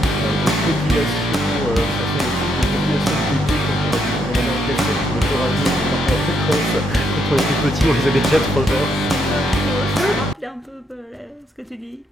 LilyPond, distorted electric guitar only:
\new Staff \with { instrumentName = "Distorted electric guitar" } { \clef bass \time 4/4 \key g \minor \tempo 4 = 139 <g, d g>4 <a, e a>8 <g, d>8 <bes, f bes>4 <g, d g>8 <g, d>8 | <g, d g>4 <f, c f>4 <g, d g>4 <a, e a>8 <g, d>8 | <g, d g>4 <a, e a>8 <g, d>8 <bes, f bes>4 <g, d g>8 <g, d>8 | <g, d g>4 <f, c f>4 <g, d g>4 <a, e a>8 <g, d>8 |
<g, d g>4 <a, e a>8 <g, d>8 <bes, f bes>4 <g, d g>8 <g, d>8 | <g, d g>4 <f, c f>4 <g, d g>4 <a, e a>8 <g, d>8 | }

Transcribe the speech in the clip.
de compilation, ça sent le titre de compilation d'été quand on avait, comme on avait en cassette pour l'autoradio quand on partait en vacances, quand on était petit dans les années 80. C'est pas faux, ça rappelait un peu euh, ce que tu dis.